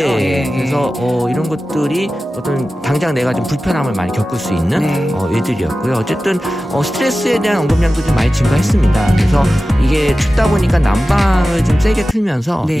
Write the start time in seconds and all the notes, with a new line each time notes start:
Already playing: D#3 F#3 B3 D#4 F#4 B4 G#5
0.08 G#3 B3 D#4 F#4 G#4, shaker
0.19 D#3 B3 D#4 F#4 C#5, shaker
0.34 shaker
0.43 F#3 A#3 C4 D#4 F4 A#4 C5 F6, shaker
0.48 F#3
0.59 shaker
0.70 shaker
0.83 F#3 C4 D#4 F4 A#4, shaker
0.94 F#5, shaker
1.09 shaker
1.20 shaker
1.33 F#3 C4 D#4 F4 A#4, shaker
1.44 shaker
1.59 shaker
1.69 F3 G#3 B3 C#4 D#4 F4 G#4 B4, shaker
1.84 shaker
1.95 shaker
2.08 G#3 C#4 D#4 F4 A#4, shaker
2.19 D#5, shaker
2.34 shaker
2.44 F#3 A#3 C#4 D#4 F4 A#4 C#5, shaker
2.59 shaker
2.70 shaker
2.83 F#3 C#4 D#4 F4 A#4, shaker
2.94 A#3 C#4 F4, shaker
3.09 shaker
3.20 shaker
3.33 F#3 C#4 D#4 F4 A#4, shaker
3.45 shaker
3.59 shaker
3.69 D#3 G#3 B3 D#4 F#4 A#4 B4 G#5, shaker
3.84 shaker
3.95 shaker
4.08 G#3 B3 D#4 F#4 G#4, shaker
4.19 D#3 B3 D#4 F#4 C#5, shaker
4.34 shaker
4.43 F#3 A#3 C4 D#4 F4 A#4 C5 F5, shaker
4.48 F#3
4.59 shaker
4.69 shaker
4.83 F#3 C4 D#4 F4 A#4, shaker
4.94 A#4, shaker
5.09 shaker
5.19 A#4, shaker
5.33 F#3 C4 D#4 F4 A#4, shaker
5.45 shaker
5.59 shaker
5.69 F3 G#3 B3 C#4 D#4 F4 G#4 B4, shaker
5.84 shaker
5.95 shaker
6.08 G#3 C#4 D#4 F4 A#4, shaker
6.20 shaker
6.34 shaker
6.43 F#3 A#3 C#4 D#4 F4 A#4 C#5 F5, shaker
6.48 F#3
6.59 shaker
6.70 shaker
6.83 F#3 C#4 D#4 F4 A#4, shaker
6.94 F#3 C#4 D#4 F4 G#4 A#4, shaker
7.09 shaker
7.20 shaker
7.33 F#3 C#4 D#4 F4 C#5, shaker
7.45 shaker
7.59 shaker
7.69 G#1 D#3 F#3 G#3 B3 D#4 F#4 A#4 B4 G#5, kick, closed hi-hat, crash, shaker
7.84 shaker
7.95 open hi-hat
8.08 G#1 G#3 B3 D#4 F#4 G#4, closed hi-hat, shaker
8.19 D#3 B3 D#4 F#4 C#5, kick, clap, closed hi-hat, shaker
8.34 shaker
8.44 G#1 F#3 A#3 C4 D#4 F4 A#4 F6, open hi-hat
8.58 G#2, closed hi-hat, shaker
8.69 kick, closed hi-hat, shaker
8.83 G#1 F#3 A#3 C4 D#4 F4 A#4, closed hi-hat, shaker
8.94 F#3 A#3 C4 F4 F#5, open hi-hat
9.08 G#1, closed hi-hat, shaker
9.19 F#3 A#3 C4 F4, kick, clap, closed hi-hat, shaker
9.33 G#2 F#3 A#3 C4 D#4 F4 A#4, closed hi-hat, shaker
9.44 G#1 F#3 A#3 C4 F4, open hi-hat
9.59 closed hi-hat, shaker
9.69 C#2 F3 G#3 B3 C#4 D#4 F4 G#4 B4, kick, closed hi-hat, shaker
9.84 shaker
9.95 open hi-hat
10.08 C#2 G#3 B3 C#4 D#4 F4 G#4 A#4, closed hi-hat, shaker
10.19 F3 B3 C#4 G#4 D#5, kick, clap, closed hi-hat, shaker
10.33 open hi-hat, shaker
10.44 D#2 F#3 A#3 C#4 D#4 F4 A#4 C#5, open hi-hat
10.59 A#1, closed hi-hat, shaker
10.70 C#2, kick, closed hi-hat, shaker
10.83 F#3 A#3 C#4 D#4 F4 A#4, closed hi-hat, shaker
10.94 F#3 A#3 C#4 F4, open hi-hat
11.09 C#2, clap, closed hi-hat, shaker
11.19 F#3 A#3 C#4 F4, kick, clap, closed hi-hat, shaker
11.33 F#3 A#3 C#4 D#4 F4 A#4, closed hi-hat, shaker
11.44 F#3 A#3 C#4 F4, muted fingered electric bass stroke, open hi-hat
11.58 A#1, closed hi-hat, shaker
11.69 G#1 D#3 F#3 G#3 B3 D#4 F#4 A#4 B4 G#5, kick, closed hi-hat, shaker
11.84 shaker
11.95 open hi-hat
12.08 F#4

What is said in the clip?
예, 예. 그래서 어 이런 것들이 어떤 당장 내가 좀 불편함을 많이 겪을 수 있는 네. 어 일들이었고요. 어쨌든 어 스트레스에 대한 언급량도 좀 많이 증가했습니다. 음. 그래서 이게 춥다 보니까 난방을 좀 세게 틀면서 네.